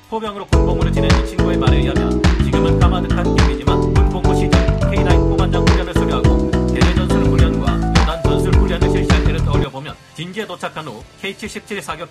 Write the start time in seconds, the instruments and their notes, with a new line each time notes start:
0.53 slap bass F#1, fm electric piano E4 G#4 A4 B4, kick, closed hi-hat
0.81 slap bass F#1, closed hi-hat
0.96 fm electric piano E4 G#4 A4 C#5, closed hi-hat
1.10 kick, snare, clap, closed hi-hat
1.25 closed hi-hat
1.38 slap bass A1, fm electric piano E4 G#4 A4 B4, closed hi-hat
1.54 closed hi-hat
1.67 slap bass C#2, fm electric piano D#4 E4 F#4 B4, kick, closed hi-hat
1.82 closed hi-hat
1.95 slap bass B1, fm electric piano D#4 E4 F#4 G#4, closed hi-hat
2.11 closed hi-hat
2.24 kick, snare, clap, closed hi-hat
2.39 slap bass C#2, closed hi-hat
2.52 slap bass A1, fm electric piano C4 D4 G4 B4, closed hi-hat
2.67 slap bass G#1, closed hi-hat
2.81 slap bass A1, kick, closed hi-hat
3.10 slap bass A1, closed hi-hat
3.25 fm electric piano C4 D4 G4 A4, closed hi-hat
3.38 kick, snare, clap, closed hi-hat
3.54 closed hi-hat
3.67 slap bass E1, fm electric piano D4 F#4 G4 A4 B5, closed hi-hat
3.82 closed hi-hat
3.96 slap bass G1, fm electric piano G5, kick, closed hi-hat
4.11 closed hi-hat
4.24 slap bass F#1, fm electric piano D4 F#4 G4 A4 F#5, closed hi-hat
4.40 closed hi-hat
4.53 fm electric piano E5, kick, snare, clap, closed hi-hat
4.68 slap bass G1, closed hi-hat
4.81 slap bass E1, fm electric piano D5, closed hi-hat
4.96 slap bass F1, fm electric piano D4 F#4 G4 A4, closed hi-hat
5.10 slap bass F#1, fm electric piano E4 G#4 A4 B4, kick, closed hi-hat
5.38 slap bass F#1, closed hi-hat
5.53 fm electric piano E4 G#4 A4 B4, closed hi-hat
5.67 kick, snare, clap, closed hi-hat
5.83 closed hi-hat
5.95 slap bass A1, fm electric piano E4 G#4 A4 B4, closed hi-hat
6.11 closed hi-hat
6.24 slap bass C#2, fm electric piano D#4 E4 F#4 B4, kick, closed hi-hat
6.39 closed hi-hat
6.52 slap bass B1, fm electric piano D#4 E4 F#4 B4, closed hi-hat
6.68 closed hi-hat
6.81 kick, snare, clap, closed hi-hat
6.96 slap bass C#2, closed hi-hat
7.10 slap bass A1, fm electric piano C4 D4 G4 B4, closed hi-hat
7.24 slap bass G#1, closed hi-hat
7.38 slap bass A1, kick, closed hi-hat
7.54 closed hi-hat
7.67 slap bass A1, closed hi-hat
7.82 fm electric piano F#5, closed hi-hat
7.95 fm electric piano G5, kick, snare, clap, closed hi-hat
8.11 fm electric piano E5, closed hi-hat
8.24 slap bass E1, fm electric piano D4 F#4 G4 A4, closed hi-hat
8.39 closed hi-hat
8.53 slap bass G1, kick, closed hi-hat
8.68 closed hi-hat
8.81 slap bass F#1, fm electric piano D4 F#4 G4 A4, closed hi-hat
8.97 closed hi-hat
9.10 kick, snare, clap, closed hi-hat
9.25 slap bass G1, closed hi-hat
9.38 slap bass E1, closed hi-hat
9.53 slap bass F1, fm electric piano D4 F#4 G4 A4, closed hi-hat